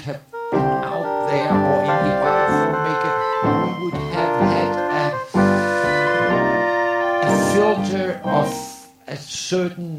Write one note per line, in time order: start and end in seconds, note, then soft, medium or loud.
0.33 0.56 A#4 medium
0.52 0.73 C2 medium
0.52 0.74 C2 medium
0.52 0.73 C3 medium
0.52 0.73 D3 soft
0.52 0.73 G3 soft
0.52 0.73 C4 soft
0.52 0.73 C4 medium
0.52 0.74 D4 soft
0.52 0.74 G4 medium
0.52 1.01 G4 soft
0.52 0.88 C5 medium
0.90 1.03 D5 medium
1.02 1.95 D4 soft
1.02 1.51 G4 soft
1.02 1.37 A#4 medium
1.40 1.45 C5 medium
1.50 1.71 G1 medium
1.50 1.71 G2 medium
1.50 1.71 D3 medium
1.50 1.71 G3 soft
1.50 1.71 C4 soft
1.50 1.71 C4 medium
1.50 1.71 D4 soft
1.50 1.71 G4 medium
1.50 2.44 G4 medium
1.50 1.85 D5 medium
1.87 2.23 C5 soft
1.87 2.44 D5 medium
1.87 2.21 F5 medium
1.98 2.19 C2 soft
1.98 2.20 C2 soft
1.98 2.20 C3 soft
1.98 2.19 C4 soft
1.98 2.19 D4 soft
1.98 2.19 G4 soft
2.24 2.71 A4 medium
2.24 2.71 C5 medium
2.24 2.71 F#5 medium
2.47 2.68 D2 medium
2.47 2.68 D3 medium
2.47 2.68 A3 soft
2.47 2.68 C4 medium
2.47 2.69 C4 medium
2.47 2.68 D4 medium
2.47 2.68 F#4 medium
2.47 2.69 F#4 medium
2.72 3.64 A4 soft
2.72 3.64 C5 soft
2.72 3.17 F#5 medium
3.21 3.35 B5 medium
3.33 3.47 A5 medium
3.43 3.63 A1 medium
3.43 3.64 A1 medium
3.43 3.64 A2 medium
3.43 3.64 D3 medium
3.43 3.64 A3 medium
3.43 3.64 C4 medium
3.43 3.64 D4 medium
3.43 3.64 F#4 medium
3.43 4.05 C6 medium
3.91 4.12 D2 soft
3.91 4.12 D3 soft
3.91 4.12 C4 soft
3.91 4.12 D4 soft
3.91 4.12 F#4 soft
4.15 5.07 D4 medium
4.15 5.07 F4 medium
4.15 4.71 A#4 medium
4.39 4.59 G1 medium
4.39 4.60 G1 medium
4.39 4.60 G2 medium
4.39 4.60 D3 medium
4.39 4.60 G3 medium
4.39 4.59 C4 medium
4.39 4.60 C4 medium
4.39 4.60 F4 medium
4.39 4.60 G4 medium
4.77 4.87 C5 medium
4.89 5.10 D5 medium
5.12 5.23 C5 medium
5.34 5.55 G1 medium
5.34 5.55 G2 medium
5.34 5.55 D3 medium
5.34 5.55 G3 medium
5.34 5.55 B3 medium
5.34 5.55 F4 medium
5.34 7.73 F4 medium
5.34 5.55 G4 medium
5.34 6.28 B4 medium
5.34 7.72 D5 medium
5.83 6.03 D2 soft
5.83 6.03 D3 soft
5.83 6.03 B3 soft
5.83 6.03 F4 soft
5.83 6.03 G4 soft
5.83 6.08 B5 medium
6.07 6.30 A#1 soft
6.07 6.32 C6 medium
6.13 6.19 A1 soft
6.19 6.25 A#1 soft
6.25 6.31 B1 medium
6.30 6.51 C2 medium
6.30 6.51 C3 medium
6.30 6.51 G3 soft
6.30 6.51 A#3 soft
6.30 6.51 C4 medium
6.30 6.51 D#4 medium
6.30 6.51 A#4 medium
6.30 7.03 A#5 medium
7.01 7.99 G5 medium
7.27 7.48 G1 medium
7.27 7.48 G2 medium
7.27 7.47 C3 medium
7.27 7.48 G3 soft
7.27 7.48 A#3 medium
7.27 7.47 C4 medium
7.27 7.47 D#4 medium
7.27 7.48 D#4 medium
7.27 7.48 A#4 medium
7.76 7.96 G1 soft
7.76 7.96 G2 soft
7.76 7.97 B3 soft
7.76 7.97 F4 soft
7.76 7.97 G4 soft
8.23 8.45 C2 soft
8.23 8.44 A#3 soft
8.23 8.44 C4 soft
8.23 8.45 C4 soft
8.23 8.44 D#4 soft
8.23 8.45 D#4 soft
8.23 8.45 A#4 soft
8.23 8.48 C5 medium
8.23 8.46 G5 medium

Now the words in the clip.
have been out there or any other filmmaker, we would have had a, a filter of a certain